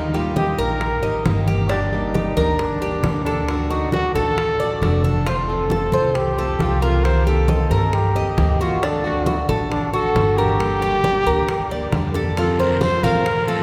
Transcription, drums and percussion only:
0.14 high bongo soft
0.14 high conga soft
0.37 high bongo medium
0.37 high conga medium
0.59 high bongo soft
0.59 high conga soft
0.81 high bongo medium
0.81 high conga soft
1.03 high conga soft
1.26 high bongo medium
1.26 low bongo medium
1.26 high conga medium
1.47 high bongo soft
1.47 high conga medium
1.70 high bongo medium
1.70 high conga soft
1.93 high conga soft
2.15 high bongo medium
2.15 high conga medium
2.37 high conga medium
2.59 high bongo medium
2.59 high conga soft
2.82 high conga soft
3.04 high bongo medium
3.04 low bongo medium
3.04 high conga medium
3.48 high bongo medium
3.48 high conga soft
3.71 high bongo soft
3.71 high conga soft
3.92 high bongo medium
3.92 high conga medium
4.15 high bongo soft
4.15 high conga soft
4.37 high bongo medium
4.37 high conga soft
4.60 high conga soft
4.82 high bongo medium
4.82 low bongo medium
4.82 high conga medium
5.04 high bongo soft
5.04 high conga medium
5.26 high bongo medium
5.26 high conga soft
5.48 high conga soft
5.70 high bongo medium
5.70 high conga medium
5.92 high conga medium
6.15 high bongo medium
6.15 high conga soft
6.37 high conga soft
6.59 high bongo medium
6.59 low bongo medium
6.59 high conga medium
7.04 high bongo medium
7.04 high conga soft
7.26 high bongo soft
7.26 high conga soft
7.48 high bongo medium
7.48 high conga medium
7.71 high bongo soft
7.71 high conga soft
7.93 high bongo medium
7.93 high conga soft
8.16 high conga soft
8.38 high bongo medium
8.38 low bongo medium
8.38 high conga medium
8.60 high bongo soft
8.82 high bongo medium
8.82 high conga soft
9.04 high conga soft
9.26 high bongo medium
9.26 high conga medium
9.49 high conga medium
9.72 high bongo medium
9.72 high conga soft
9.94 high conga soft
10.16 high bongo medium
10.16 low bongo medium
10.16 high conga medium
10.60 high bongo medium
10.60 high conga soft
10.82 high bongo soft
10.82 high conga soft
11.04 high bongo medium
11.04 high conga medium
11.26 high bongo soft
11.26 high conga soft
11.47 high bongo medium
11.47 high conga soft
11.70 high conga soft
11.92 high bongo medium
11.92 low bongo medium
11.92 high conga medium
12.14 high bongo medium
12.37 high bongo medium
12.37 high conga soft
12.37 long guiro medium
12.60 high conga soft
12.81 high bongo medium
12.81 high conga medium
12.81 short guiro medium
13.03 high conga medium
13.03 short guiro medium
13.26 high bongo medium
13.26 high conga soft
13.26 long guiro medium
13.48 high conga soft

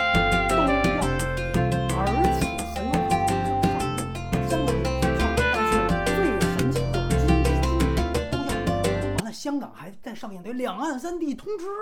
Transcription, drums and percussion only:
0.14 high bongo medium
0.14 low bongo medium
0.14 high conga medium
0.14 maracas soft
0.32 high bongo soft
0.32 high conga medium
0.32 maracas medium
0.49 high bongo medium
0.49 maracas medium
0.67 high bongo soft
0.67 high conga soft
0.67 maracas soft
0.84 high bongo medium
0.84 high conga medium
0.84 maracas soft
1.02 high conga soft
1.02 maracas medium
1.19 high bongo medium
1.19 high conga soft
1.19 maracas medium
1.37 high bongo soft
1.37 high conga soft
1.37 maracas soft
1.54 high bongo medium
1.54 low bongo medium
1.54 high conga medium
1.54 maracas soft
1.72 high conga medium
1.72 maracas medium
1.89 high bongo medium
1.89 high conga soft
1.89 maracas medium
2.07 high bongo soft
2.07 high conga soft
2.07 maracas soft
2.24 high bongo medium
2.24 high conga medium
2.24 maracas soft
2.42 high conga medium
2.42 maracas medium
2.58 high bongo medium
2.58 high conga soft
2.58 maracas medium
2.76 high bongo soft
2.76 high conga soft
2.76 maracas soft
2.93 high bongo medium
2.93 low bongo medium
2.93 high conga medium
2.93 maracas soft
3.10 high bongo soft
3.10 high conga medium
3.10 maracas medium
3.27 high bongo medium
3.27 high conga soft
3.27 maracas medium
3.45 high bongo soft
3.45 high conga soft
3.45 maracas soft
3.62 high bongo medium
3.62 high conga medium
3.62 maracas soft
3.80 high conga soft
3.80 maracas medium
3.98 high bongo medium
3.98 high conga soft
3.98 maracas medium
4.16 high bongo soft
4.16 high conga soft
4.16 maracas soft
4.33 high bongo medium
4.33 low bongo medium
4.33 high conga medium
4.33 maracas soft
4.50 maracas medium
4.68 cowbell loud
4.68 high conga soft
4.68 maracas medium
4.85 high conga soft
4.85 maracas soft
5.02 cowbell medium
5.02 high conga loud
5.02 maracas medium
5.20 cowbell medium
5.20 high conga soft
5.20 maracas soft
5.37 cowbell loud
5.37 high conga soft
5.37 low conga medium
5.37 maracas medium
5.55 high conga soft
5.55 maracas soft
5.72 cowbell medium
5.72 high conga soft
5.72 maracas medium
5.90 high conga medium
5.90 maracas soft
6.07 cowbell loud
6.07 high conga soft
6.07 maracas medium
6.25 high conga soft
6.25 maracas soft
6.41 cowbell medium
6.41 high conga loud
6.41 maracas medium
6.59 high conga medium
6.59 maracas soft
6.76 cowbell loud
6.76 high conga soft
6.76 maracas medium
6.93 high conga soft
6.93 maracas soft
7.11 cowbell medium
7.11 high conga medium
7.11 maracas medium
7.28 high conga medium
7.28 maracas soft
7.45 cowbell loud
7.45 maracas medium
7.63 high conga soft
7.63 maracas soft
7.80 cowbell medium
7.80 high conga loud
7.80 maracas medium
7.97 cowbell medium
7.97 high conga soft
7.97 maracas soft
8.14 cowbell loud
8.14 high conga soft
8.14 low conga medium
8.14 maracas medium
8.32 high conga soft
8.32 low conga medium
8.32 maracas soft
8.49 cowbell medium
8.49 high conga soft
8.49 maracas medium
8.67 high conga medium
8.67 maracas soft
8.84 cowbell loud
8.84 high conga soft
8.84 maracas medium
9.01 high conga soft
9.01 maracas soft

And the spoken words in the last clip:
都要的电影。而且很有可能马上上映，香港已经上，但是呢，最神奇就是金鸡金马都要。完了，香港还在上映，得两岸三地通知。